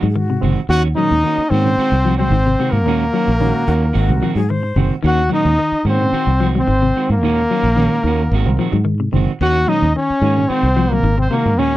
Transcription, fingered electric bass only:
0.03 0.38 G#2 loud
0.43 0.55 F#1 medium
0.69 0.93 D#2 loud
1.11 1.22 D#2 medium
1.38 muted fingered electric bass stroke soft
1.51 1.75 G#2 medium
1.77 muted fingered electric bass stroke soft
1.92 2.27 C2 medium
2.30 2.55 G#1 loud
2.72 2.85 G#2 medium
2.85 3.09 D#2 loud
3.28 3.52 A#1 medium
3.68 3.92 D#2 loud
3.95 4.08 G#1 loud
4.09 4.21 C2 loud
4.35 4.71 G#2 medium
4.76 4.89 F#1 loud
5.04 5.28 D#2 loud
5.45 5.57 D#2 medium
5.72 muted fingered electric bass stroke soft
5.85 6.09 G#2 medium
6.12 muted fingered electric bass stroke soft
6.27 6.62 C2 medium
6.68 6.92 G#1 loud
7.10 7.22 G#2 medium
7.22 7.46 D#2 loud
7.63 7.87 A#1 medium
8.04 8.28 D#2 medium
8.31 8.44 G#1 loud
8.46 8.57 C2 loud
8.73 9.08 G#2 medium
9.14 9.26 F#1 medium
9.41 9.64 D#2 loud
9.82 9.93 D#2 medium
10.10 muted fingered electric bass stroke soft
10.22 10.46 G#2 loud
10.49 muted fingered electric bass stroke soft
10.63 10.99 C2 medium
11.03 11.28 G#1 loud
11.46 11.58 G#2 medium
11.58 11.76 D#2 loud

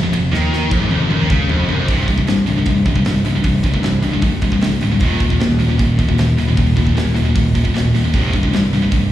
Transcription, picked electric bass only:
0.03 0.11 F1 medium
0.12 0.31 F1 medium
0.32 0.68 D#2 loud
0.71 0.81 F1 loud
0.81 0.90 G#1 medium
0.92 1.10 F1 loud
1.11 1.20 F#1 medium
1.21 1.29 D#2 loud
1.30 1.48 C#2 medium
1.49 1.67 F1 medium
1.69 1.78 F#1 loud
1.78 1.88 F1 medium
1.89 2.06 C1 medium
2.08 2.25 C1 medium
2.28 2.45 C2 medium
2.48 2.65 C1 medium
2.67 2.84 C1 medium
2.86 3.03 C1 medium
3.05 3.23 C1 medium
3.25 3.43 C1 medium
3.44 3.62 C1 medium
3.64 3.81 C1 medium
3.84 4.01 C2 medium
4.04 4.21 C1 medium
4.23 4.40 C1 medium
4.42 4.59 C1 medium
4.62 4.79 C1 medium
4.82 4.99 D1 medium
5.01 5.18 D#1 medium
5.20 5.38 D#1 medium
5.40 5.57 D#2 medium
5.60 5.77 D#1 medium
5.79 5.96 D#1 medium
5.99 6.16 D#1 medium
6.18 6.36 D#1 medium
6.38 6.55 D#1 medium
6.57 6.75 D#1 medium
6.77 6.94 D#1 medium
6.96 7.14 D#2 medium
7.16 7.33 D#1 medium
7.36 7.53 D#1 medium
7.55 7.72 D#1 medium
7.75 7.92 D#1 medium
7.94 8.11 D#1 medium
8.14 8.31 C1 medium
8.34 8.51 C1 medium
8.52 8.69 C2 medium
8.72 8.89 C1 medium
8.92 9.09 C1 medium

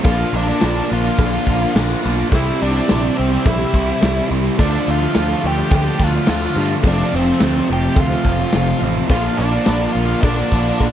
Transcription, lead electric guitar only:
0.04 0.33 F4 loud
0.36 0.47 D4 medium
0.48 0.87 D4 medium
0.93 1.72 F4 medium
2.35 2.60 E4 loud
2.63 3.18 D4 loud
3.18 3.43 C4 medium
3.47 4.27 E4 medium
4.60 4.88 D4 loud
4.90 5.41 F4 loud
5.47 5.74 G4 loud
5.75 6.02 G4 loud
6.04 6.28 F4 loud
6.30 6.68 F4 loud
6.87 7.15 D4 loud
7.16 7.67 C4 loud
7.73 8.00 G4 medium
8.00 8.80 F4 medium
9.11 9.40 F4 loud
9.37 9.91 D4 medium
9.92 10.23 F4 loud
10.21 10.92 D4 medium

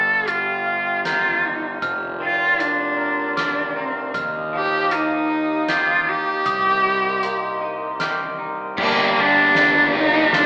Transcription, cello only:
0.00 0.31 A4 medium
0.29 1.06 F4 medium
1.07 1.47 F4 medium
1.46 1.84 D#4 medium
2.24 2.64 F4 medium
2.62 3.37 D4 medium
3.38 3.78 D4 medium
3.76 4.15 C4 medium
4.55 4.96 G4 medium
4.94 5.71 D#4 medium
5.69 6.10 F4 medium
6.09 8.02 G4 medium
8.80 9.21 A#3 medium
9.20 9.95 D4 loud
9.96 10.35 D#4 loud
10.34 10.45 D4 loud

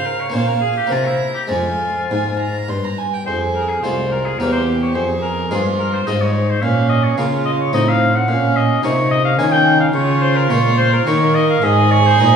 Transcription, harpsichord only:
0.00 0.30 C#3 soft
0.00 0.30 C#4 soft
0.00 0.31 F4 soft
0.30 0.86 A#3 soft
0.30 0.88 C#4 soft
0.30 0.89 F4 soft
0.34 0.88 A#2 soft
0.87 1.46 A#3 soft
0.87 1.47 C4 soft
0.92 1.47 C3 soft
1.47 2.63 G#3 soft
1.47 2.64 C4 soft
1.52 2.07 F2 soft
2.11 2.65 G#2 soft
2.69 3.23 G2 soft
3.28 3.80 F2 medium
3.84 4.36 C2 medium
3.84 4.25 G#3 soft
3.84 4.25 C4 soft
3.84 4.25 F4 soft
4.40 4.92 E2 soft
4.40 4.92 A#3 soft
4.40 4.92 C4 soft
4.40 4.92 G4 soft
4.96 5.48 F2 soft
5.51 6.03 G2 medium
5.51 5.91 G#3 soft
5.51 5.92 C4 soft
5.51 5.92 F4 soft
6.07 6.59 G#2 medium
6.07 6.47 G#3 soft
6.07 6.47 C4 soft
6.07 6.48 F4 soft
6.63 7.14 A#2 medium
7.18 7.69 C#3 medium
7.18 7.58 A#3 soft
7.18 7.58 C#4 soft
7.18 7.58 F4 soft
7.73 8.24 A2 medium
7.73 8.24 C4 soft
7.73 8.25 D#4 soft
7.73 8.25 F4 soft
8.28 8.79 A#2 medium
8.83 9.35 C3 medium
8.83 9.23 A#3 soft
8.83 9.24 C#4 soft
8.83 9.24 F4 medium
9.39 9.91 D#3 medium
9.39 9.79 A#3 medium
9.39 9.79 C#4 medium
9.39 9.80 F4 medium
9.93 10.46 C#3 medium
10.50 11.02 A#2 medium
10.50 10.91 G#3 soft
10.50 10.91 A#3 medium
10.50 10.91 F4 medium
11.06 11.59 D#3 medium
11.06 11.59 A#3 soft
11.06 11.60 D#4 medium
11.62 12.15 G#2 medium
12.18 12.36 A#2 medium
12.18 12.36 G#3 medium
12.18 12.36 C4 medium
12.18 12.36 D#4 medium

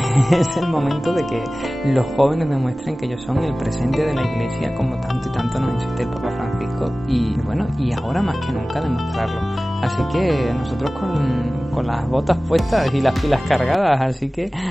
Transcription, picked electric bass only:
3.36 4.19 A1 medium
4.23 4.76 A1 medium
4.81 5.34 B1 medium
5.38 5.65 A1 medium
5.66 6.49 B1 medium
6.53 7.07 B1 medium
7.11 7.64 D2 medium
7.68 7.95 D2 medium
7.97 8.80 E2 medium
8.84 9.38 E2 medium
9.42 9.95 G2 medium
9.99 11.11 D2 medium
11.14 11.68 D2 medium
11.72 12.26 D2 medium
12.30 12.57 E2 medium
12.59 13.41 F2 medium
13.45 13.75 F2 medium

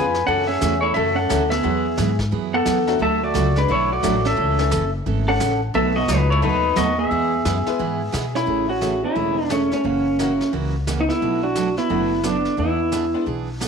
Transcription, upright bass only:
0.00 0.26 F2 medium
0.28 0.61 F#2 medium
0.62 0.95 E2 loud
0.96 1.29 F#2 medium
1.31 1.63 D2 medium
1.64 1.97 E2 medium
1.99 2.32 G#2 medium
2.32 2.65 F#2 medium
2.66 3.00 E2 medium
3.01 3.34 D2 medium
3.35 3.68 C#2 medium
3.70 4.03 B1 medium
4.04 4.37 A1 medium
4.38 4.71 C#2 medium
4.72 5.05 F#1 medium
5.06 5.39 G#1 medium
5.40 5.73 A1 loud
5.75 6.08 B1 medium
6.09 6.42 C#2 loud
6.43 6.76 D#2 medium
6.77 7.10 D#2 medium
7.11 7.44 E2 medium
7.45 7.65 F#2 loud
7.67 muted upright bass stroke soft
7.80 8.13 G#2 medium
8.13 8.47 B2 medium
8.47 9.02 A1 medium
9.16 9.71 E1 medium
9.85 10.40 F#1 medium
10.53 11.08 C#2 medium
11.22 11.77 B1 medium
11.90 12.45 F#1 medium
12.58 13.13 E2 medium
13.27 13.67 B1 medium

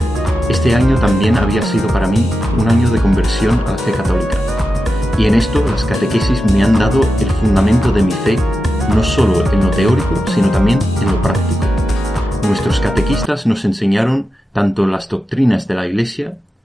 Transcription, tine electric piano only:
0.00 0.83 D#3 loud
0.00 0.81 D#4 medium
0.00 0.83 F4 medium
0.00 0.83 F#4 medium
0.00 0.82 G#4 medium
0.00 0.33 A#4 medium
0.00 0.83 C#5 loud
0.00 0.83 D#5 loud
0.81 1.47 F3 medium
0.81 1.47 D#4 medium
0.81 1.48 G4 medium
0.81 1.48 G#4 medium
0.81 1.48 A#4 medium
1.62 1.74 F3 medium
1.62 1.74 D#4 medium
1.62 1.75 G4 medium
1.62 1.75 G#4 medium
1.62 1.75 A#4 medium
1.77 2.63 F3 medium
1.77 2.63 D#4 medium
1.77 2.63 G4 medium
1.77 2.64 G#4 medium
1.77 2.64 C5 medium
2.97 3.19 G#3 medium
2.97 3.20 D#4 medium
2.97 3.20 F#4 medium
2.97 3.20 A#4 medium
2.97 3.20 B4 medium
2.97 3.20 C#5 loud
3.24 3.69 G#3 medium
3.24 3.69 D#4 medium
3.24 3.69 F#4 medium
3.24 3.69 A#4 medium
3.24 3.69 B4 medium
3.24 3.32 C5 medium
3.32 3.73 C#5 loud
3.78 4.65 G#3 medium
3.78 4.65 D#4 medium
3.78 4.66 F#4 medium
3.78 4.66 A#4 medium
3.78 4.66 B4 medium
3.78 3.86 D5 medium
3.85 4.69 D#5 medium
5.13 5.80 B2 medium
5.13 5.80 A3 medium
5.13 5.80 D4 medium
5.13 5.80 E4 medium
5.13 5.80 C#5 medium
5.94 6.07 B2 medium
5.94 6.07 A3 medium
5.94 6.07 D4 medium
5.94 6.07 E4 medium
5.94 6.07 C#5 loud
6.10 6.96 B2 medium
6.10 6.96 A3 medium
6.10 6.96 D4 medium
6.10 6.96 E4 medium
6.10 6.16 C5 medium
6.17 6.79 C#5 loud
6.76 6.91 F#5 medium
6.76 6.91 A5 medium
6.92 7.02 D5 medium
6.92 7.02 F#5 medium
7.03 7.18 B4 medium
7.03 7.18 D5 medium
7.19 7.44 A4 medium
7.19 7.29 C#5 medium
7.29 7.52 D#3 loud
7.29 7.52 D#4 medium
7.29 7.52 F4 medium
7.29 7.52 F#4 medium
7.29 7.52 G#4 medium
7.29 7.52 C#5 loud
7.56 8.01 D#3 medium
7.56 8.02 D#4 medium
7.56 8.02 F4 medium
7.56 8.02 F#4 medium
7.56 8.02 G#4 medium
7.56 8.02 A#4 loud
8.10 8.98 D#3 medium
8.10 8.98 D#4 medium
8.10 8.98 F4 medium
8.10 8.98 F#4 medium
8.10 8.98 G#4 medium
8.10 8.98 C#5 medium
9.46 10.12 F3 medium
9.46 10.13 D#4 medium
9.46 10.13 G4 medium
9.46 10.13 G#4 medium
9.46 10.13 A#4 medium
10.27 10.39 F3 medium
10.27 10.39 D#4 medium
10.27 10.40 G4 medium
10.27 10.40 G#4 medium
10.27 10.40 A#4 medium
10.43 11.28 F3 medium
10.43 11.28 D#4 medium
10.43 11.28 G4 medium
10.43 11.29 G#4 medium
10.43 11.29 C5 medium
11.62 11.84 G#3 loud
11.62 11.84 D#4 medium
11.62 11.85 F#4 medium
11.62 11.85 A#4 medium
11.62 11.85 B4 medium
11.62 11.85 C#5 loud
11.89 12.34 G#3 medium
11.89 12.34 D#4 medium
11.89 12.34 F#4 medium
11.89 12.34 A#4 medium
11.89 12.34 B4 medium
11.89 11.97 C#5 medium
11.96 12.38 D#5 loud
12.43 13.26 G#3 medium
12.43 13.26 B3 medium
12.43 13.26 D#4 medium
12.43 13.26 F#4 medium
12.43 13.26 A#4 medium
12.43 13.26 D#5 medium

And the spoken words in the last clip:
Este año también había sido para mí un año de conversión a la fe católica y en esto las catequesis me han dado el fundamento de mi fe, no sólo en lo teórico, sino también en lo práctico. Nuestros catequistas nos enseñaron tanto las doctrinas de la Iglesia